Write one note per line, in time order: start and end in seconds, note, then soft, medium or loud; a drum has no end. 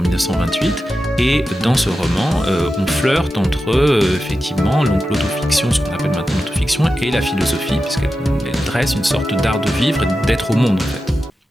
0.05 0.17 A1 loud
0.05 2.27 C#4 medium
0.05 2.27 E4 medium
0.05 2.27 A4 medium
0.05 0.31 A4 loud
0.05 kick loud
0.05 closed hi-hat medium
0.33 0.46 A2 loud
0.33 0.46 E5 loud
0.33 kick medium
0.33 closed hi-hat medium
0.47 0.87 D#5 loud
0.47 closed hi-hat soft
0.62 0.74 A1 medium
0.62 snare loud
0.62 closed hi-hat medium
0.90 1.02 A1 loud
0.90 1.99 C#5 loud
0.90 closed hi-hat medium
1.04 1.16 A1 medium
1.04 closed hi-hat medium
1.18 kick medium
1.18 snare medium
1.18 closed hi-hat medium
1.32 1.45 A1 medium
1.46 snare medium
1.46 closed hi-hat medium
1.61 1.73 A2 loud
1.61 closed hi-hat medium
1.75 1.87 A1 loud
1.75 snare medium
1.75 closed hi-hat medium
1.89 snare medium
2.03 2.15 B1 loud
2.03 snare medium
2.03 closed hi-hat medium
2.17 snare medium
2.17 closed hi-hat soft
2.31 2.44 D2 loud
2.31 6.80 D3 medium
2.31 4.54 D4 medium
2.31 6.80 D4 medium
2.31 11.30 E4 medium
2.31 4.54 F#4 medium
2.31 6.80 F#4 medium
2.31 4.54 A4 medium
2.31 6.80 A4 medium
2.31 2.89 E5 loud
2.31 kick loud
2.31 closed hi-hat medium
2.31 crash medium
2.46 closed hi-hat soft
2.60 2.72 D2 loud
2.60 closed hi-hat medium
2.74 closed hi-hat soft
2.88 3.00 D2 loud
2.88 3.18 D5 loud
2.88 snare loud
2.88 closed hi-hat medium
3.02 closed hi-hat medium
3.16 3.29 D2 loud
3.16 3.44 A4 medium
3.16 closed hi-hat medium
3.31 closed hi-hat medium
3.44 3.57 D2 loud
3.44 4.26 A4 medium
3.44 kick medium
3.44 closed hi-hat medium
3.59 closed hi-hat medium
3.73 3.85 D3 loud
3.73 kick medium
3.73 closed hi-hat medium
3.87 closed hi-hat medium
4.01 4.14 D2 loud
4.01 snare loud
4.01 closed hi-hat medium
4.15 closed hi-hat medium
4.29 4.42 C#2 medium
4.29 closed hi-hat medium
4.44 closed hi-hat soft
4.58 4.70 D2 loud
4.58 6.80 D4 medium
4.58 6.80 F#4 medium
4.58 6.80 A4 medium
4.58 5.16 E5 loud
4.58 closed hi-hat medium
4.72 closed hi-hat soft
4.86 4.98 D2 loud
4.86 closed hi-hat medium
5.00 closed hi-hat medium
5.14 5.27 D2 loud
5.14 5.56 D5 loud
5.14 snare loud
5.14 closed hi-hat medium
5.29 closed hi-hat medium
5.42 5.55 D2 loud
5.42 closed hi-hat medium
5.57 5.63 C#5 medium
5.57 closed hi-hat medium
5.71 5.83 D2 loud
5.71 6.52 D5 loud
5.71 kick medium
5.71 closed hi-hat medium
5.85 closed hi-hat medium
5.99 6.12 D3 loud
5.99 closed hi-hat medium
6.14 closed hi-hat medium
6.27 6.40 D2 loud
6.27 snare loud
6.27 closed hi-hat medium
6.42 closed hi-hat medium
6.56 6.68 B1 medium
6.56 kick medium
6.56 closed hi-hat medium
6.70 closed hi-hat soft
6.84 6.97 C#2 loud
6.84 11.30 C#3 medium
6.84 11.30 C#4 medium
6.84 9.07 C#4 medium
6.84 9.07 E4 medium
6.84 9.08 G#4 medium
6.84 9.07 G#4 medium
6.84 11.30 B4 medium
6.84 6.97 F#5 loud
6.84 kick loud
6.84 closed hi-hat medium
6.98 closed hi-hat soft
7.12 7.25 C#2 loud
7.12 7.42 G#5 loud
7.12 closed hi-hat medium
7.27 closed hi-hat medium
7.41 7.53 C#2 loud
7.41 7.69 E5 loud
7.41 snare loud
7.41 closed hi-hat medium
7.55 closed hi-hat medium
7.69 7.81 C#2 loud
7.69 7.99 D5 medium
7.69 closed hi-hat medium
7.83 closed hi-hat medium
7.97 8.10 C#2 loud
7.97 8.82 C#5 medium
7.97 kick medium
7.97 closed hi-hat medium
8.12 closed hi-hat medium
8.26 8.38 C#3 loud
8.26 kick loud
8.26 closed hi-hat medium
8.40 closed hi-hat medium
8.54 8.66 C#2 loud
8.54 snare loud
8.54 closed hi-hat medium
8.68 closed hi-hat medium
8.82 8.95 B1 medium
8.82 closed hi-hat medium
8.97 closed hi-hat medium
9.11 9.23 C#2 loud
9.11 11.30 C#4 medium
9.11 11.30 E4 medium
9.11 11.30 F#4 medium
9.11 11.30 G#4 medium
9.11 9.69 E5 loud
9.11 closed hi-hat medium
9.25 closed hi-hat soft
9.39 9.51 C#2 loud
9.39 closed hi-hat medium
9.53 closed hi-hat medium
9.67 9.80 C#2 loud
9.67 9.95 D5 loud
9.67 snare loud
9.67 clap medium
9.67 closed hi-hat medium
9.81 closed hi-hat medium
9.95 10.08 C#2 loud
9.95 10.77 E5 loud
9.95 closed hi-hat medium
10.10 closed hi-hat medium
10.24 10.36 C#2 loud
10.24 kick medium
10.24 closed hi-hat medium
10.38 closed hi-hat medium
10.52 10.64 C#3 loud
10.52 closed hi-hat medium
10.66 closed hi-hat medium
10.80 10.93 C#2 loud
10.80 snare loud
10.80 clap medium
10.80 closed hi-hat medium
10.94 closed hi-hat medium
11.09 11.21 D2 medium
11.09 kick medium
11.09 open hi-hat medium
11.23 closed hi-hat medium